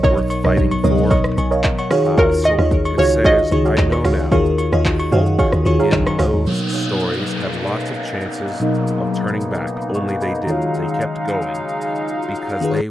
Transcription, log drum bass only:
X:1
M:4/4
L:1/16
Q:1/4=112
K:Cblyd
V:1 name="Log drum bass" clef=bass
=B,,,3 B,,,3 ^C,,4 B,,,2 z4 | E,,3 E,,3 D,,4 D,,2 E,,2 D,,2 | E,,3 E,,3 G,,2 z E,, E,, z D,, z D,, E,, | z16 |
z16 | z16 |]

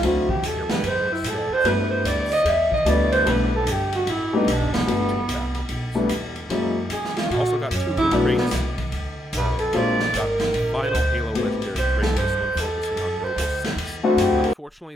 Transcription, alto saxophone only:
X:1
M:4/4
L:1/8
Q:"Swing" 1/4=148
K:G
V:1 name="Alto saxophone"
F G A B c E A c | B c d _e =e _e d c | B A G F E _E D B,- | B,4 z4 |
z2 _A =F ^F ^A, ^C E | D B, z4 B A | d2 _B3 c2 z | z2 c A c2 A2- |
A c2 z2 F G _B |]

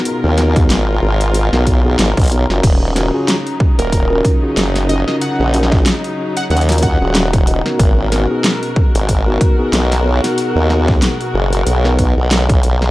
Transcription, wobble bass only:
X:1
M:4/4
L:1/16
Q:"Swing 16ths" 1/4=93
K:Abdor
V:1 name="Wobble bass" clef=bass
z E,,3 A,,,2 A,,,3 C,,3 A,,, C,,2 G,,, | E,,,3 z4 E,,,3 z2 G,,,3 z | z B,,,3 z4 E,,3 E,,,4 z | A,,,3 z4 A,,,3 z2 C,,3 z |
z E,,3 z2 G,,,2 C,,3 C,,4- C,, |]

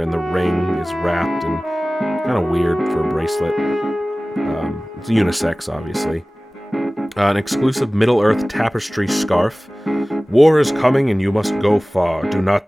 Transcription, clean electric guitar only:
X:1
M:4/4
L:1/16
Q:"Swing 16ths" 1/4=76
K:C#m
V:1 name="Clean electric guitar"
z2 [G,CEG] [G,CEG] z2 [G,CEG] [G,CEG] z2 [G,^B,DG] [G,B,DG] z2 [G,B,DG] [G,B,DG] | z2 [G,CEG] [G,CEG] z2 [G,CEG] [G,CEG] z2 [G,^B,DG] [G,B,DG] z2 [G,B,DG] z | z2 [G,CEG] [G,CEG] z2 [G,CEG] [G,CEG] z2 [G,^B,DG] [G,B,DG] z2 [G,B,DG] [G,B,DG] | z2 [G,CEG] [G,CEG] z2 [G,CEG] [G,CEG] z2 [G,^B,DG] [G,B,DG] z2 [G,B,DG] z |]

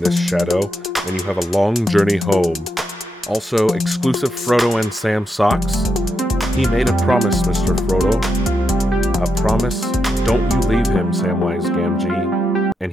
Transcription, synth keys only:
X:1
M:4/4
L:1/8
Q:1/4=132
K:F
V:1 name="Synth keys" clef=bass
z8 | z8 | z8 | G, A, G, C G, F G, G |
G, A, G, C G, F G, G | G, A, G, C G, F G, G | G, A, G, C G, F G, G |]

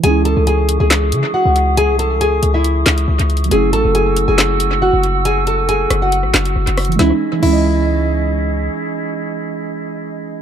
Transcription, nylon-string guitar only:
X:1
M:4/4
L:1/16
Q:1/4=138
K:C#m
V:1 name="Nylon-string guitar"
[Gg]2 [Aa]2 [Gg]3 [Gg]4- [Gg] [Ff]4 | [Gg]2 [Aa]2 [Gg]3 [Ee]8- [Ee] | [Gg]2 [Aa]2 [Gg]3 [Gg]4- [Gg] [Ff]4 | [Gg]2 [Aa]2 [Gg]3 [Ff]8- [Ff] |
E2 z2 E8 z4 | z16 |]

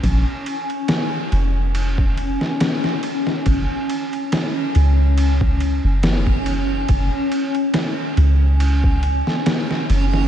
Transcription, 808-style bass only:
X:1
M:4/4
L:1/16
Q:"Swing 16ths" 1/4=70
K:Gblyd
V:1 name="808-style bass" clef=bass
B,,, z4 z F,,,4- F,,, z4 z | G,,, z4 z D,,4- D,, G,,,4- G,,, | G,,, z4 z D,,4- D,, z3 G,,,2 |]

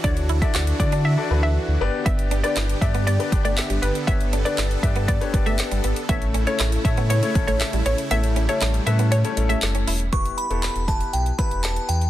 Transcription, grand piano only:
X:1
M:4/4
L:1/16
Q:1/4=119
K:Edor
V:1 name="Grand piano"
[DEFAc]2 z [DEFAd]2 z [DEFAd]2 z [DEFAd] [DEFAB]4 [B,DGBd]2- | [B,DGBd]2 z [B,DGBd]2 z [B,DGBd]2 z [B,DGBd] [B,DGBd]4- [B,DGBd] z | [B,DGBc]2 z [B,DGBd]2 z [B,DGBd]2 z [B,DGBc] [B,DGBd]4- [B,DGBd] z | [A,CEAc]2 z [A,CEAc]2 z [A,CEAc]2 z [A,CEAc] [A,CEAc]4- [A,CEAc] z |
[A,CEAc]2 z [A,CEAe]2 z [A,CEAB]2 z [A,CEAc] [A,CEAc]4- [A,CEAc] z | [B,EGB]2 z [B,EGA]2 z [B,EGB]3 z [B,EGB]4- [B,EGB] z |]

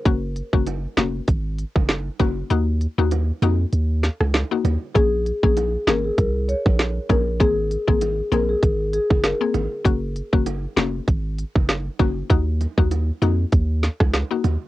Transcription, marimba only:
X:1
M:4/4
L:1/16
Q:"Swing 16ths" 1/4=98
K:Gblyd
V:1 name="Marimba"
z16 | z16 | A2 z A z2 B A B z d z3 B z | A2 z A z2 B A z2 A z B3 z |
z16 | z16 |]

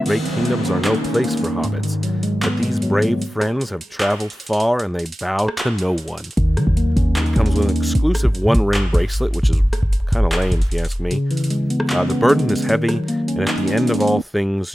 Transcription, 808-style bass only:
X:1
M:4/4
L:1/16
Q:1/4=152
K:Ebphr
V:1 name="808-style bass" clef=bass
z16 | z16 | z16 | z16 |
E,,2 E, E,,3 E,,4 E,,6 | A,,,3 A,,,2 E, A,,,4 A,,,4- A,,, A,,, | =E,,,2 ^F,,, E,,,3 E,,,4 E,,,6 | z16 |
z16 |]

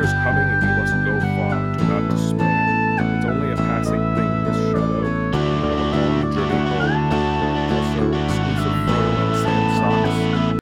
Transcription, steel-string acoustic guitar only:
X:1
M:3/4
L:1/8
Q:1/4=102
K:D
V:1 name="Steel-string acoustic guitar"
[G,,D,G,B,DG]2 [G,B,DG] [G,B,DG] [G,B,DG] [G,B,DG] | [A,,E,A,B,A]2 [E,A,B,A] [A,B,A] [E,A,B,A]2 | [A,,E,A,B,A]2 [E,A,B,A] [A,B,A] [E,A,B,A] [A,B,A] | [D,A,EF]2 [D,A,EF] [A,EF] [D,A,EF] [A,EF] |
[D,A,EF]2 [D,A,EF] [A,EF] [D,A,EF]2 | [A,,E,A,B,A]2 [E,A,B,A] [A,B,A] [E,A,B,A] [A,B,A] |]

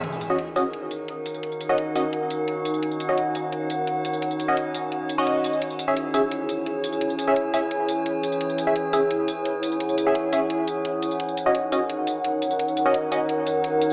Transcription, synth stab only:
X:1
M:4/4
L:1/16
Q:1/4=172
K:Ebphr
V:1 name="Synth stab"
z3 [DGe] z2 [DGe] z8 z | z3 [DGe] z2 [DGe] z8 z | z3 [DGe] z12 | z3 [DGe] z6 z [DGe]4- [DGe] |
z3 [DAf] z2 [DAf] z8 z | z3 [DAf] z2 [DAf] z8 z | z3 [DAf] z2 [DAf] z8 z | z3 [DAf] z2 [DAf] z8 z |
z3 [DGe] z2 [DGe] z8 z | z3 [DGe] z2 [DGe] z8 z |]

